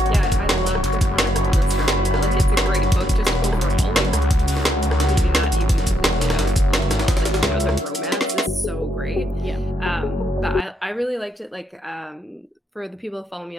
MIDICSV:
0, 0, Header, 1, 8, 480
1, 0, Start_track
1, 0, Key_signature, 3, "minor"
1, 0, Tempo, 346821
1, 201, Time_signature, 4, 2, 24, 8
1, 14676, End_track
2, 0, Start_track
2, 0, Title_t, "Ambient pad"
2, 0, Program_c, 0, 92
2, 0, Note_on_c, 0, 66, 85
2, 0, Note_on_c, 0, 73, 78
2, 0, Note_on_c, 0, 78, 93
2, 186, Note_off_c, 0, 78, 0
2, 200, Note_on_c, 0, 83, 91
2, 4026, Note_off_c, 0, 83, 0
2, 4040, Note_on_c, 0, 78, 94
2, 7866, Note_off_c, 0, 78, 0
2, 7880, Note_on_c, 0, 76, 91
2, 11666, Note_off_c, 0, 66, 0
2, 11666, Note_off_c, 0, 73, 0
2, 11706, Note_off_c, 0, 76, 0
2, 11719, Note_on_c, 0, 66, 81
2, 11719, Note_on_c, 0, 68, 73
2, 11720, Note_on_c, 0, 69, 89
2, 14676, Note_off_c, 0, 66, 0
2, 14676, Note_off_c, 0, 68, 0
2, 14676, Note_off_c, 0, 69, 0
2, 14676, End_track
3, 0, Start_track
3, 0, Title_t, "String section"
3, 0, Program_c, 1, 48
3, 11719, Note_on_c, 1, 66, 87
3, 11888, Note_on_c, 1, 57, 76
3, 12164, Note_on_c, 1, 80, 89
3, 12532, Note_on_c, 1, 73, 74
3, 14676, Note_off_c, 1, 57, 0
3, 14676, Note_off_c, 1, 66, 0
3, 14676, Note_off_c, 1, 73, 0
3, 14676, Note_off_c, 1, 80, 0
3, 14676, End_track
4, 0, Start_track
4, 0, Title_t, "Synth arpeggio sound"
4, 0, Program_c, 2, 84
4, 11720, Note_on_c, 2, 66, 77
4, 11809, Note_off_c, 2, 66, 0
4, 11961, Note_on_c, 2, 68, 78
4, 12108, Note_off_c, 2, 68, 0
4, 12201, Note_on_c, 2, 69, 73
4, 12348, Note_off_c, 2, 69, 0
4, 12441, Note_on_c, 2, 73, 76
4, 12588, Note_off_c, 2, 73, 0
4, 12681, Note_on_c, 2, 66, 103
4, 12828, Note_off_c, 2, 66, 0
4, 13641, Note_on_c, 2, 66, 74
4, 13729, Note_off_c, 2, 66, 0
4, 13881, Note_on_c, 2, 68, 76
4, 14028, Note_off_c, 2, 68, 0
4, 14121, Note_on_c, 2, 69, 75
4, 14268, Note_off_c, 2, 69, 0
4, 14361, Note_on_c, 2, 73, 73
4, 14508, Note_off_c, 2, 73, 0
4, 14600, Note_on_c, 2, 66, 98
4, 14676, Note_off_c, 2, 66, 0
4, 14676, End_track
5, 0, Start_track
5, 0, Title_t, "Wobble bass"
5, 0, Program_c, 3, 39
5, 10280, Note_on_c, 3, 37, 94
5, 10760, Note_off_c, 3, 37, 0
5, 14676, End_track
6, 0, Start_track
6, 0, Title_t, "Detuned saw bass"
6, 0, Program_c, 4, 39
6, 0, Note_on_c, 4, 32, 99
6, 181, Note_off_c, 4, 32, 0
6, 201, Note_on_c, 4, 30, 100
6, 661, Note_off_c, 4, 30, 0
6, 680, Note_on_c, 4, 28, 93
6, 1141, Note_off_c, 4, 28, 0
6, 1160, Note_on_c, 4, 30, 96
6, 1861, Note_off_c, 4, 30, 0
6, 1880, Note_on_c, 4, 30, 100
6, 3061, Note_off_c, 4, 30, 0
6, 3080, Note_on_c, 4, 30, 93
6, 4021, Note_off_c, 4, 30, 0
6, 4041, Note_on_c, 4, 30, 98
6, 4501, Note_off_c, 4, 30, 0
6, 4521, Note_on_c, 4, 28, 92
6, 4981, Note_off_c, 4, 28, 0
6, 5001, Note_on_c, 4, 30, 94
6, 5701, Note_off_c, 4, 30, 0
6, 5720, Note_on_c, 4, 37, 100
6, 7621, Note_off_c, 4, 37, 0
6, 7640, Note_on_c, 4, 32, 101
6, 7861, Note_off_c, 4, 32, 0
6, 7881, Note_on_c, 4, 30, 102
6, 8342, Note_off_c, 4, 30, 0
6, 8361, Note_on_c, 4, 28, 91
6, 8821, Note_off_c, 4, 28, 0
6, 8840, Note_on_c, 4, 30, 94
6, 9541, Note_off_c, 4, 30, 0
6, 9561, Note_on_c, 4, 32, 97
6, 10261, Note_off_c, 4, 32, 0
6, 11720, Note_on_c, 4, 30, 85
6, 14676, Note_off_c, 4, 30, 0
6, 14676, End_track
7, 0, Start_track
7, 0, Title_t, "Downlifter"
7, 0, Program_c, 5, 103
7, 11720, Note_on_c, 5, 60, 69
7, 14676, Note_off_c, 5, 60, 0
7, 14676, End_track
8, 0, Start_track
8, 0, Title_t, "Drums"
8, 81, Note_on_c, 9, 42, 39
8, 200, Note_off_c, 9, 42, 0
8, 200, Note_on_c, 9, 36, 127
8, 200, Note_on_c, 9, 42, 94
8, 320, Note_off_c, 9, 42, 0
8, 320, Note_on_c, 9, 42, 38
8, 321, Note_on_c, 9, 38, 52
8, 339, Note_off_c, 9, 36, 0
8, 440, Note_off_c, 9, 42, 0
8, 440, Note_on_c, 9, 36, 65
8, 440, Note_on_c, 9, 42, 64
8, 440, Note_on_c, 9, 82, 55
8, 441, Note_off_c, 9, 42, 0
8, 441, Note_on_c, 9, 42, 70
8, 459, Note_off_c, 9, 38, 0
8, 579, Note_off_c, 9, 36, 0
8, 579, Note_off_c, 9, 42, 0
8, 579, Note_off_c, 9, 82, 0
8, 680, Note_on_c, 9, 38, 126
8, 680, Note_on_c, 9, 42, 91
8, 681, Note_off_c, 9, 38, 0
8, 681, Note_off_c, 9, 42, 0
8, 681, Note_on_c, 9, 38, 119
8, 681, Note_on_c, 9, 42, 88
8, 801, Note_off_c, 9, 38, 0
8, 801, Note_on_c, 9, 38, 57
8, 819, Note_off_c, 9, 42, 0
8, 920, Note_on_c, 9, 42, 65
8, 920, Note_on_c, 9, 82, 57
8, 921, Note_off_c, 9, 38, 0
8, 921, Note_off_c, 9, 42, 0
8, 921, Note_on_c, 9, 38, 54
8, 921, Note_on_c, 9, 42, 73
8, 1040, Note_on_c, 9, 37, 59
8, 1059, Note_off_c, 9, 38, 0
8, 1059, Note_off_c, 9, 42, 0
8, 1059, Note_off_c, 9, 82, 0
8, 1160, Note_on_c, 9, 42, 92
8, 1161, Note_off_c, 9, 42, 0
8, 1161, Note_on_c, 9, 42, 92
8, 1179, Note_off_c, 9, 37, 0
8, 1280, Note_on_c, 9, 82, 26
8, 1299, Note_off_c, 9, 42, 0
8, 1400, Note_off_c, 9, 82, 0
8, 1400, Note_on_c, 9, 36, 107
8, 1400, Note_on_c, 9, 42, 74
8, 1400, Note_on_c, 9, 82, 58
8, 1539, Note_off_c, 9, 36, 0
8, 1539, Note_off_c, 9, 42, 0
8, 1539, Note_off_c, 9, 82, 0
8, 1640, Note_on_c, 9, 38, 118
8, 1640, Note_on_c, 9, 42, 94
8, 1760, Note_off_c, 9, 38, 0
8, 1760, Note_off_c, 9, 42, 0
8, 1760, Note_on_c, 9, 38, 51
8, 1760, Note_on_c, 9, 42, 35
8, 1880, Note_off_c, 9, 42, 0
8, 1880, Note_on_c, 9, 37, 50
8, 1880, Note_on_c, 9, 42, 73
8, 1880, Note_on_c, 9, 82, 59
8, 1899, Note_off_c, 9, 38, 0
8, 2000, Note_off_c, 9, 42, 0
8, 2000, Note_on_c, 9, 42, 36
8, 2018, Note_off_c, 9, 37, 0
8, 2018, Note_off_c, 9, 82, 0
8, 2120, Note_off_c, 9, 42, 0
8, 2120, Note_on_c, 9, 36, 127
8, 2120, Note_on_c, 9, 42, 95
8, 2240, Note_off_c, 9, 42, 0
8, 2240, Note_on_c, 9, 42, 36
8, 2241, Note_off_c, 9, 42, 0
8, 2241, Note_on_c, 9, 42, 43
8, 2259, Note_off_c, 9, 36, 0
8, 2360, Note_off_c, 9, 42, 0
8, 2360, Note_on_c, 9, 42, 59
8, 2360, Note_on_c, 9, 46, 84
8, 2360, Note_on_c, 9, 82, 58
8, 2480, Note_on_c, 9, 38, 56
8, 2498, Note_off_c, 9, 46, 0
8, 2499, Note_off_c, 9, 42, 0
8, 2499, Note_off_c, 9, 82, 0
8, 2600, Note_off_c, 9, 38, 0
8, 2600, Note_on_c, 9, 38, 112
8, 2600, Note_on_c, 9, 42, 92
8, 2739, Note_off_c, 9, 38, 0
8, 2739, Note_off_c, 9, 42, 0
8, 2840, Note_on_c, 9, 42, 64
8, 2840, Note_on_c, 9, 82, 61
8, 2841, Note_off_c, 9, 42, 0
8, 2841, Note_on_c, 9, 42, 73
8, 2960, Note_on_c, 9, 37, 54
8, 2961, Note_on_c, 9, 38, 48
8, 2979, Note_off_c, 9, 42, 0
8, 2979, Note_off_c, 9, 82, 0
8, 3080, Note_on_c, 9, 42, 90
8, 3081, Note_off_c, 9, 42, 0
8, 3081, Note_on_c, 9, 42, 92
8, 3098, Note_off_c, 9, 37, 0
8, 3099, Note_off_c, 9, 38, 0
8, 3200, Note_on_c, 9, 82, 28
8, 3219, Note_off_c, 9, 42, 0
8, 3320, Note_off_c, 9, 82, 0
8, 3320, Note_on_c, 9, 36, 116
8, 3320, Note_on_c, 9, 42, 62
8, 3320, Note_on_c, 9, 82, 57
8, 3321, Note_off_c, 9, 42, 0
8, 3321, Note_on_c, 9, 42, 68
8, 3458, Note_off_c, 9, 82, 0
8, 3459, Note_off_c, 9, 36, 0
8, 3459, Note_off_c, 9, 42, 0
8, 3560, Note_on_c, 9, 38, 127
8, 3560, Note_on_c, 9, 42, 90
8, 3561, Note_off_c, 9, 38, 0
8, 3561, Note_off_c, 9, 42, 0
8, 3561, Note_on_c, 9, 38, 123
8, 3561, Note_on_c, 9, 42, 88
8, 3680, Note_off_c, 9, 42, 0
8, 3680, Note_on_c, 9, 37, 46
8, 3680, Note_on_c, 9, 42, 35
8, 3699, Note_off_c, 9, 38, 0
8, 3800, Note_off_c, 9, 42, 0
8, 3800, Note_on_c, 9, 42, 65
8, 3800, Note_on_c, 9, 82, 56
8, 3801, Note_off_c, 9, 42, 0
8, 3801, Note_on_c, 9, 42, 74
8, 3819, Note_off_c, 9, 37, 0
8, 3920, Note_off_c, 9, 42, 0
8, 3920, Note_on_c, 9, 38, 44
8, 3920, Note_on_c, 9, 42, 36
8, 3938, Note_off_c, 9, 82, 0
8, 4040, Note_off_c, 9, 42, 0
8, 4040, Note_on_c, 9, 42, 90
8, 4041, Note_on_c, 9, 36, 123
8, 4059, Note_off_c, 9, 38, 0
8, 4160, Note_on_c, 9, 38, 50
8, 4161, Note_off_c, 9, 42, 0
8, 4161, Note_on_c, 9, 42, 35
8, 4179, Note_off_c, 9, 36, 0
8, 4280, Note_off_c, 9, 42, 0
8, 4280, Note_on_c, 9, 42, 75
8, 4280, Note_on_c, 9, 82, 57
8, 4281, Note_on_c, 9, 36, 59
8, 4298, Note_off_c, 9, 38, 0
8, 4419, Note_off_c, 9, 36, 0
8, 4419, Note_off_c, 9, 42, 0
8, 4419, Note_off_c, 9, 82, 0
8, 4520, Note_on_c, 9, 38, 114
8, 4520, Note_on_c, 9, 42, 87
8, 4521, Note_off_c, 9, 38, 0
8, 4521, Note_off_c, 9, 42, 0
8, 4521, Note_on_c, 9, 38, 118
8, 4521, Note_on_c, 9, 42, 90
8, 4640, Note_off_c, 9, 38, 0
8, 4640, Note_on_c, 9, 38, 56
8, 4659, Note_off_c, 9, 42, 0
8, 4760, Note_off_c, 9, 38, 0
8, 4760, Note_on_c, 9, 38, 53
8, 4760, Note_on_c, 9, 42, 73
8, 4760, Note_on_c, 9, 82, 61
8, 4880, Note_on_c, 9, 37, 53
8, 4899, Note_off_c, 9, 38, 0
8, 4899, Note_off_c, 9, 42, 0
8, 4899, Note_off_c, 9, 82, 0
8, 5000, Note_on_c, 9, 42, 88
8, 5001, Note_off_c, 9, 42, 0
8, 5001, Note_on_c, 9, 42, 95
8, 5019, Note_off_c, 9, 37, 0
8, 5121, Note_on_c, 9, 82, 28
8, 5139, Note_off_c, 9, 42, 0
8, 5241, Note_off_c, 9, 82, 0
8, 5241, Note_on_c, 9, 36, 105
8, 5241, Note_on_c, 9, 42, 70
8, 5241, Note_on_c, 9, 82, 60
8, 5379, Note_off_c, 9, 36, 0
8, 5379, Note_off_c, 9, 42, 0
8, 5379, Note_off_c, 9, 82, 0
8, 5480, Note_on_c, 9, 38, 124
8, 5480, Note_on_c, 9, 42, 91
8, 5481, Note_off_c, 9, 38, 0
8, 5481, Note_off_c, 9, 42, 0
8, 5481, Note_on_c, 9, 38, 123
8, 5481, Note_on_c, 9, 42, 94
8, 5600, Note_off_c, 9, 42, 0
8, 5600, Note_on_c, 9, 42, 35
8, 5601, Note_off_c, 9, 38, 0
8, 5601, Note_on_c, 9, 38, 50
8, 5720, Note_off_c, 9, 42, 0
8, 5720, Note_on_c, 9, 37, 49
8, 5720, Note_on_c, 9, 42, 65
8, 5720, Note_on_c, 9, 82, 62
8, 5739, Note_off_c, 9, 38, 0
8, 5840, Note_off_c, 9, 42, 0
8, 5840, Note_on_c, 9, 42, 36
8, 5859, Note_off_c, 9, 37, 0
8, 5859, Note_off_c, 9, 82, 0
8, 5960, Note_off_c, 9, 42, 0
8, 5960, Note_on_c, 9, 42, 92
8, 5961, Note_on_c, 9, 36, 118
8, 6080, Note_off_c, 9, 42, 0
8, 6080, Note_on_c, 9, 42, 44
8, 6099, Note_off_c, 9, 36, 0
8, 6200, Note_off_c, 9, 42, 0
8, 6200, Note_on_c, 9, 42, 64
8, 6200, Note_on_c, 9, 46, 86
8, 6200, Note_on_c, 9, 82, 62
8, 6320, Note_on_c, 9, 38, 57
8, 6338, Note_off_c, 9, 42, 0
8, 6338, Note_off_c, 9, 82, 0
8, 6339, Note_off_c, 9, 46, 0
8, 6440, Note_off_c, 9, 38, 0
8, 6440, Note_on_c, 9, 38, 119
8, 6440, Note_on_c, 9, 42, 86
8, 6579, Note_off_c, 9, 38, 0
8, 6579, Note_off_c, 9, 42, 0
8, 6680, Note_on_c, 9, 42, 68
8, 6680, Note_on_c, 9, 82, 62
8, 6800, Note_on_c, 9, 37, 54
8, 6801, Note_on_c, 9, 38, 49
8, 6818, Note_off_c, 9, 82, 0
8, 6819, Note_off_c, 9, 42, 0
8, 6920, Note_off_c, 9, 38, 0
8, 6920, Note_on_c, 9, 38, 109
8, 6920, Note_on_c, 9, 42, 81
8, 6938, Note_off_c, 9, 37, 0
8, 7040, Note_on_c, 9, 82, 30
8, 7041, Note_off_c, 9, 38, 0
8, 7041, Note_on_c, 9, 38, 49
8, 7059, Note_off_c, 9, 42, 0
8, 7160, Note_off_c, 9, 38, 0
8, 7160, Note_off_c, 9, 82, 0
8, 7160, Note_on_c, 9, 38, 48
8, 7160, Note_on_c, 9, 42, 67
8, 7160, Note_on_c, 9, 82, 65
8, 7161, Note_on_c, 9, 36, 102
8, 7299, Note_off_c, 9, 36, 0
8, 7299, Note_off_c, 9, 38, 0
8, 7299, Note_off_c, 9, 42, 0
8, 7299, Note_off_c, 9, 82, 0
8, 7400, Note_on_c, 9, 38, 120
8, 7400, Note_on_c, 9, 42, 100
8, 7521, Note_off_c, 9, 42, 0
8, 7521, Note_on_c, 9, 37, 46
8, 7521, Note_on_c, 9, 42, 37
8, 7539, Note_off_c, 9, 38, 0
8, 7640, Note_off_c, 9, 42, 0
8, 7640, Note_on_c, 9, 42, 76
8, 7641, Note_off_c, 9, 42, 0
8, 7641, Note_on_c, 9, 42, 64
8, 7641, Note_on_c, 9, 82, 63
8, 7659, Note_off_c, 9, 37, 0
8, 7760, Note_off_c, 9, 42, 0
8, 7760, Note_on_c, 9, 42, 37
8, 7779, Note_off_c, 9, 82, 0
8, 7880, Note_off_c, 9, 42, 0
8, 7880, Note_on_c, 9, 42, 96
8, 7881, Note_off_c, 9, 42, 0
8, 7881, Note_on_c, 9, 36, 115
8, 7881, Note_on_c, 9, 42, 95
8, 8000, Note_off_c, 9, 42, 0
8, 8000, Note_on_c, 9, 42, 40
8, 8001, Note_on_c, 9, 38, 49
8, 8019, Note_off_c, 9, 36, 0
8, 8120, Note_off_c, 9, 42, 0
8, 8120, Note_on_c, 9, 42, 67
8, 8120, Note_on_c, 9, 82, 63
8, 8121, Note_off_c, 9, 42, 0
8, 8121, Note_on_c, 9, 36, 56
8, 8121, Note_on_c, 9, 42, 71
8, 8139, Note_off_c, 9, 38, 0
8, 8259, Note_off_c, 9, 36, 0
8, 8259, Note_off_c, 9, 42, 0
8, 8259, Note_off_c, 9, 82, 0
8, 8360, Note_on_c, 9, 38, 116
8, 8360, Note_on_c, 9, 42, 97
8, 8361, Note_off_c, 9, 38, 0
8, 8361, Note_off_c, 9, 42, 0
8, 8361, Note_on_c, 9, 38, 111
8, 8361, Note_on_c, 9, 42, 91
8, 8481, Note_off_c, 9, 38, 0
8, 8481, Note_on_c, 9, 38, 55
8, 8499, Note_off_c, 9, 42, 0
8, 8600, Note_off_c, 9, 38, 0
8, 8600, Note_on_c, 9, 38, 107
8, 8600, Note_on_c, 9, 42, 80
8, 8600, Note_on_c, 9, 82, 63
8, 8721, Note_off_c, 9, 38, 0
8, 8721, Note_off_c, 9, 42, 0
8, 8721, Note_on_c, 9, 37, 55
8, 8721, Note_on_c, 9, 38, 107
8, 8721, Note_on_c, 9, 42, 80
8, 8739, Note_off_c, 9, 82, 0
8, 8840, Note_off_c, 9, 38, 0
8, 8840, Note_off_c, 9, 42, 0
8, 8840, Note_on_c, 9, 38, 108
8, 8840, Note_on_c, 9, 42, 96
8, 8859, Note_off_c, 9, 37, 0
8, 8960, Note_off_c, 9, 42, 0
8, 8960, Note_on_c, 9, 42, 82
8, 8961, Note_on_c, 9, 82, 28
8, 8979, Note_off_c, 9, 38, 0
8, 9081, Note_off_c, 9, 42, 0
8, 9081, Note_off_c, 9, 82, 0
8, 9081, Note_on_c, 9, 36, 99
8, 9081, Note_on_c, 9, 42, 73
8, 9081, Note_on_c, 9, 82, 64
8, 9219, Note_off_c, 9, 36, 0
8, 9219, Note_off_c, 9, 42, 0
8, 9219, Note_off_c, 9, 82, 0
8, 9320, Note_on_c, 9, 38, 124
8, 9320, Note_on_c, 9, 42, 94
8, 9321, Note_off_c, 9, 38, 0
8, 9321, Note_off_c, 9, 42, 0
8, 9321, Note_on_c, 9, 38, 123
8, 9321, Note_on_c, 9, 42, 99
8, 9440, Note_off_c, 9, 38, 0
8, 9440, Note_on_c, 9, 38, 54
8, 9441, Note_off_c, 9, 42, 0
8, 9441, Note_on_c, 9, 42, 37
8, 9560, Note_off_c, 9, 42, 0
8, 9560, Note_on_c, 9, 37, 47
8, 9560, Note_on_c, 9, 42, 70
8, 9560, Note_on_c, 9, 82, 65
8, 9561, Note_off_c, 9, 38, 0
8, 9561, Note_off_c, 9, 42, 0
8, 9561, Note_on_c, 9, 38, 112
8, 9561, Note_on_c, 9, 42, 85
8, 9680, Note_off_c, 9, 38, 0
8, 9680, Note_off_c, 9, 42, 0
8, 9680, Note_on_c, 9, 38, 111
8, 9680, Note_on_c, 9, 42, 39
8, 9699, Note_off_c, 9, 37, 0
8, 9699, Note_off_c, 9, 82, 0
8, 9800, Note_off_c, 9, 38, 0
8, 9800, Note_off_c, 9, 42, 0
8, 9800, Note_on_c, 9, 38, 110
8, 9800, Note_on_c, 9, 42, 83
8, 9801, Note_on_c, 9, 36, 120
8, 9920, Note_off_c, 9, 38, 0
8, 9920, Note_off_c, 9, 42, 0
8, 9920, Note_on_c, 9, 38, 103
8, 9920, Note_on_c, 9, 42, 41
8, 9939, Note_off_c, 9, 36, 0
8, 10040, Note_off_c, 9, 38, 0
8, 10040, Note_off_c, 9, 42, 0
8, 10040, Note_on_c, 9, 38, 112
8, 10040, Note_on_c, 9, 42, 88
8, 10040, Note_on_c, 9, 82, 59
8, 10160, Note_off_c, 9, 38, 0
8, 10160, Note_off_c, 9, 42, 0
8, 10160, Note_on_c, 9, 38, 111
8, 10160, Note_on_c, 9, 42, 82
8, 10178, Note_off_c, 9, 82, 0
8, 10280, Note_off_c, 9, 38, 0
8, 10280, Note_off_c, 9, 42, 0
8, 10280, Note_on_c, 9, 38, 115
8, 10280, Note_on_c, 9, 42, 87
8, 10419, Note_off_c, 9, 38, 0
8, 10419, Note_off_c, 9, 42, 0
8, 10520, Note_on_c, 9, 42, 68
8, 10520, Note_on_c, 9, 82, 62
8, 10640, Note_on_c, 9, 37, 57
8, 10640, Note_on_c, 9, 38, 46
8, 10658, Note_off_c, 9, 82, 0
8, 10659, Note_off_c, 9, 42, 0
8, 10760, Note_on_c, 9, 42, 89
8, 10778, Note_off_c, 9, 37, 0
8, 10779, Note_off_c, 9, 38, 0
8, 10880, Note_on_c, 9, 82, 27
8, 10899, Note_off_c, 9, 42, 0
8, 11000, Note_off_c, 9, 82, 0
8, 11000, Note_on_c, 9, 42, 78
8, 11000, Note_on_c, 9, 82, 63
8, 11120, Note_off_c, 9, 82, 0
8, 11120, Note_on_c, 9, 82, 31
8, 11121, Note_on_c, 9, 38, 45
8, 11139, Note_off_c, 9, 42, 0
8, 11240, Note_off_c, 9, 38, 0
8, 11240, Note_on_c, 9, 38, 63
8, 11240, Note_on_c, 9, 42, 99
8, 11258, Note_off_c, 9, 82, 0
8, 11360, Note_off_c, 9, 38, 0
8, 11360, Note_off_c, 9, 42, 0
8, 11360, Note_on_c, 9, 38, 65
8, 11360, Note_on_c, 9, 42, 39
8, 11480, Note_off_c, 9, 42, 0
8, 11480, Note_on_c, 9, 42, 73
8, 11480, Note_on_c, 9, 82, 65
8, 11481, Note_off_c, 9, 42, 0
8, 11481, Note_on_c, 9, 42, 73
8, 11498, Note_off_c, 9, 38, 0
8, 11600, Note_off_c, 9, 42, 0
8, 11600, Note_on_c, 9, 38, 89
8, 11600, Note_on_c, 9, 42, 38
8, 11601, Note_off_c, 9, 38, 0
8, 11601, Note_on_c, 9, 38, 44
8, 11618, Note_off_c, 9, 82, 0
8, 11738, Note_off_c, 9, 42, 0
8, 11739, Note_off_c, 9, 38, 0
8, 12440, Note_on_c, 9, 82, 57
8, 12578, Note_off_c, 9, 82, 0
8, 12920, Note_on_c, 9, 82, 57
8, 13058, Note_off_c, 9, 82, 0
8, 13400, Note_on_c, 9, 82, 58
8, 13520, Note_off_c, 9, 82, 0
8, 13520, Note_on_c, 9, 82, 27
8, 13659, Note_off_c, 9, 82, 0
8, 13880, Note_on_c, 9, 82, 51
8, 14018, Note_off_c, 9, 82, 0
8, 14360, Note_on_c, 9, 82, 54
8, 14498, Note_off_c, 9, 82, 0
8, 14676, End_track
0, 0, End_of_file